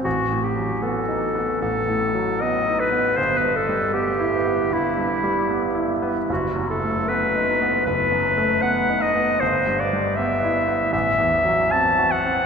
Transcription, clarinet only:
\new Staff \with { instrumentName = "Clarinet" } { \time 4/4 \key e \minor \tempo 4 = 77 fis'8 g'8 a'4 a'4 dis''8 b'8 | c''16 b'16 a'8 g'4 e'4. r8 | fis'8 a'8 b'4 b'4 fis''8 dis''8 | c''8 d''8 e''4 e''4 a''8 fis''8 | }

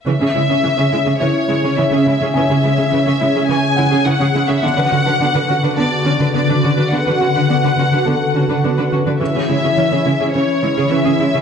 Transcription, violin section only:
\new Staff \with { instrumentName = "Violin section" } { \time 4/4 \key cis \phrygian \tempo 4 = 105 e''2 cis''4 e''4 | e''2 gis''4 fis''8. e''16 | fis''2 d''4 d''4 | fis''2.~ fis''8 r8 |
e''2 cis''4 e''4 | }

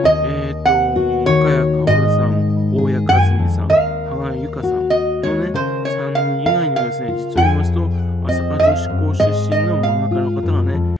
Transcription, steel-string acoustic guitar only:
\new Staff \with { instrumentName = "Steel-string acoustic guitar" } { \clef bass \time 3/4 \key ees \dorian \tempo 4 = 98 << { r4. ges'4. | r4. aes'4. | bes'4. ges'4 aes8 | bes'4. bes'4 f'8 |
aes'4. c'4. | aes'4. f'4. | } \\ { ees,2 ees4 | aes,2 ges,8 f,8 | ees,2. | des2. |
f,2 f,8 ges,8 | aes,2 ges,8 f,8 | } >> }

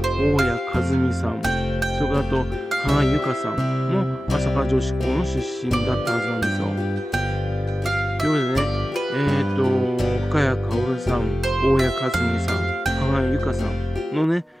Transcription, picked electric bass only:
\new Staff \with { instrumentName = "Picked electric bass" } { \clef bass \time 4/4 \key g \mixolydian \tempo 4 = 84 f,,4 f,4 f,,2 | c,8 r8 c4 c,2 | g,,8 r8 g,4 g,,2 | g,,8 r8 g,4 g,,4. f,,8~ |
f,,4 f,4 f,,2 | }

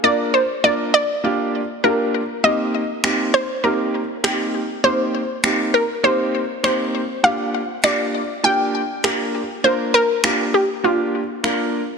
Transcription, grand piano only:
\new Staff \with { instrumentName = "Grand piano" } { \time 4/4 \key c \minor \tempo 4 = 100 <bes d' f' bes'>8 r8 <bes d' f' bes'>8 r8 <bes d' f' g'>8 r8 <bes d' f' g'>8 r8 | <bes c' ees' g'>8 r8 <bes c' ees' g'>8 r8 <bes c' ees' g'>8 r8 <bes c' ees' g'>8 r8 | <bes c' ees' g'>8 r8 <bes c' ees' g'>8 r8 <bes c' ees' g'>8 r8 <bes c' ees' g'>8 r8 | <bes d' f' g'>8 r8 <bes d' f' g'>8 r8 <bes d' f' g'>8 r8 <bes d' f' bes'>8 r8 |
<bes d' f' bes'>8 r8 <bes d' f' g'>8 r8 <bes d' f' g'>8 r8 <bes d' f' bes'>8 r8 | }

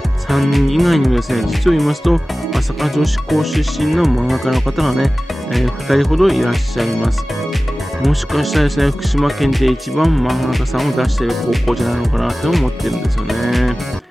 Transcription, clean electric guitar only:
\new Staff \with { instrumentName = "Clean electric guitar" } { \time 4/4 \key fis \dorian \tempo 4 = 120 << { r4. b'16 cis''16 dis''8. fis''16 gis''8 b''8 | r1 | r1 | r1 |
r1 | r1 | r2 r8 dis''8 fis''4 | } \\ { <fis' gis' a' e''>16 r16 <fis' gis' a' e''>8 r4. <fis' gis' b' dis''>8 r16 <fis' gis' b' dis''>8. | r8 <e' fis' gis' dis''>8 r8 <e' b' cis'' dis''>8. r16 <e' b' cis'' dis''>8 r16 <e' b' cis'' dis''>16 <fis' gis' a' e''>8~ | <fis' gis' a' e''>16 r16 <fis' gis' a' e''>8 r4. <fis' gis' b' dis''>8 r16 <fis' gis' b' dis''>8. | r8 <e' fis' gis' dis''>8 r8 <e' b' cis'' dis''>8. r16 <e' b' cis'' dis''>8 r16 <e' b' cis'' dis''>16 <fis' gis' a' e''>8~ |
<fis' gis' a' e''>16 r16 <fis' gis' a' e''>8 r4. <fis' gis' b' dis''>8 r16 <fis' gis' b' dis''>8. | r8 <e' fis' gis' dis''>8 r8 <e' b' cis'' dis''>8. r16 <e' b' cis'' fis''>8 r16 <e' b' cis'' dis''>16 <fis' gis' a' e''>8~ | <fis' gis' a' e''>16 r16 <fis' gis' a' e''>8 r4. <fis' gis' b' dis''>8 r16 <fis' gis' b' dis''>8. | } >> }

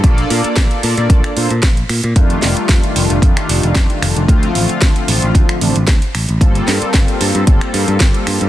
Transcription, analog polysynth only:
\new Staff \with { instrumentName = "Analog polysynth" } { \time 4/4 \key g \minor \tempo 4 = 113 <bes d' f' a' d''>2~ <bes d' f' a' d''>8 <bes d' f' a' c''>8 r4 | <ees g a d' f'>2 <ees g a d' f'>2 | <d f a c' f'>2~ <d f a c' f'>8 <d f a c' d'>8 r4 | <g bes c' f' a'>2 <g bes c' f' a'>2 | }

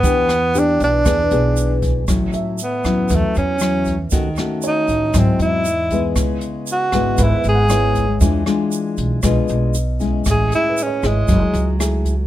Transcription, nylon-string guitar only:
\new Staff \with { instrumentName = "Nylon-string guitar" } { \time 4/4 \key e \dorian \tempo 4 = 117 << { <b d' g'>8 r8 <b d' g'>8 r8 <b d' gis'>8 <b d' gis'>4. | \key a \major <fis cis' e'>4 r8 <fis cis' e'>4. <fis cis' e'>8 r8 | <a cis' fis'>8 <a cis' fis'>4. <fis bis e'>4 r8 <gis b e'>8~ | <gis b e'>4. <gis b e'>4. <gis b e'>8 r8 |
<gis d' f'>8 <gis d' f'>4. <gis d' f'>4 r8 <gis cis' e'>8~ | <gis cis' e'>4. <e' gis'>4. <a e' gis'>8 r8 | } \\ { e2 e2 | a,2 e2 | dis2 gis,2 | cis2 gis,2 |
e2 b,2 | a,2 fis2 | } >> }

